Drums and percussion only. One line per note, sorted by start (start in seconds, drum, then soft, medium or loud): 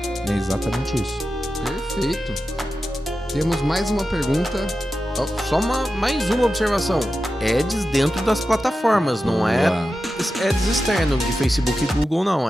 0.04 closed hi-hat medium
0.04 shaker medium
0.15 closed hi-hat soft
0.15 shaker soft
0.27 closed hi-hat medium
0.27 shaker soft
0.50 closed hi-hat medium
0.50 shaker medium
0.62 closed hi-hat soft
0.62 shaker soft
0.73 clap loud
0.73 closed hi-hat medium
0.73 shaker soft
0.85 closed hi-hat soft
0.97 closed hi-hat medium
0.97 shaker medium
1.09 closed hi-hat soft
1.09 shaker soft
1.20 closed hi-hat medium
1.20 shaker soft
1.43 closed hi-hat medium
1.43 shaker medium
1.55 closed hi-hat soft
1.55 shaker soft
1.66 clap loud
1.66 closed hi-hat medium
1.66 shaker soft
1.78 closed hi-hat soft
1.90 closed hi-hat medium
1.90 shaker medium
2.02 closed hi-hat soft
2.02 shaker soft
2.13 closed hi-hat medium
2.13 shaker soft
2.36 closed hi-hat medium
2.36 shaker medium
2.48 closed hi-hat soft
2.48 shaker soft
2.60 clap loud
2.60 closed hi-hat medium
2.60 shaker soft
2.71 closed hi-hat soft
2.83 closed hi-hat medium
2.83 shaker medium
2.95 closed hi-hat soft
2.95 shaker soft
3.06 closed hi-hat medium
3.06 shaker soft
3.29 closed hi-hat medium
3.29 shaker medium
3.41 closed hi-hat soft
3.41 shaker soft
3.53 clap loud
3.53 closed hi-hat medium
3.53 shaker soft
3.76 closed hi-hat medium
3.76 shaker medium
3.88 closed hi-hat soft
3.88 shaker soft
3.99 closed hi-hat medium
3.99 shaker soft
4.22 closed hi-hat medium
4.22 shaker medium
4.34 closed hi-hat soft
4.34 shaker soft
4.46 clap loud
4.46 closed hi-hat medium
4.46 shaker soft
4.57 closed hi-hat soft
4.69 closed hi-hat medium
4.69 shaker medium
4.81 closed hi-hat soft
4.81 shaker soft
4.92 closed hi-hat medium
4.92 shaker soft
5.15 closed hi-hat medium
5.15 shaker medium
5.27 closed hi-hat soft
5.27 shaker soft
5.39 clap loud
5.39 closed hi-hat medium
5.39 shaker soft
5.62 closed hi-hat medium
5.62 shaker medium
5.74 closed hi-hat soft
5.74 shaker soft
5.85 closed hi-hat medium
5.85 shaker soft
6.09 closed hi-hat medium
6.09 shaker medium
6.20 closed hi-hat soft
6.20 shaker soft
6.32 clap loud
6.32 closed hi-hat medium
6.32 shaker soft
6.43 closed hi-hat soft
6.55 closed hi-hat medium
6.55 shaker medium
6.67 closed hi-hat soft
6.67 shaker soft
6.78 closed hi-hat medium
6.78 shaker soft
7.02 closed hi-hat medium
7.02 shaker medium
7.13 closed hi-hat medium
7.13 shaker soft
7.25 clap loud
7.25 closed hi-hat medium
7.25 shaker soft
7.48 closed hi-hat medium
7.48 shaker medium
7.60 closed hi-hat medium
7.60 shaker soft
7.71 closed hi-hat medium
7.71 shaker soft
7.95 closed hi-hat medium
7.95 shaker medium
8.06 closed hi-hat soft
8.06 shaker soft
8.18 clap loud
8.18 closed hi-hat medium
8.18 shaker soft
8.29 closed hi-hat soft
8.41 closed hi-hat medium
8.41 shaker medium
8.53 closed hi-hat soft
8.53 shaker soft
10.04 snare medium
10.19 snare medium
10.35 snare medium
10.50 kick loud
10.50 closed hi-hat medium
10.50 crash loud
10.50 shaker soft
10.62 closed hi-hat soft
10.74 open hi-hat loud
10.74 shaker medium
10.85 closed hi-hat medium
10.85 shaker soft
10.97 kick loud
10.97 clap loud
10.97 closed hi-hat medium
10.97 shaker soft
11.09 closed hi-hat soft
11.20 open hi-hat medium
11.20 shaker medium
11.32 closed hi-hat medium
11.32 shaker soft
11.43 kick loud
11.43 closed hi-hat medium
11.43 shaker soft
11.55 closed hi-hat soft
11.67 open hi-hat loud
11.67 shaker medium
11.78 closed hi-hat medium
11.78 shaker soft
11.90 kick loud
11.90 clap loud
11.90 closed hi-hat medium
11.90 shaker soft